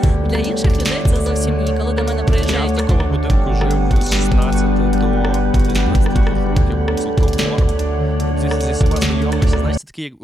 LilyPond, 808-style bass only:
\new Staff \with { instrumentName = "808-style bass" } { \clef bass \time 4/4 \key d \major \tempo 4 = 147 d,4 r8 d,8 r8 d,4.~ | d,4. d,4. d,4 | g,,4. g,,4 g,,4.~ | g,,4. g,,8. g,16 g,,8 g,,8 fis,,16 g,,16 |
d,4 r8 d,8 r8 d,4.~ | d,4. d,4. d,4 | }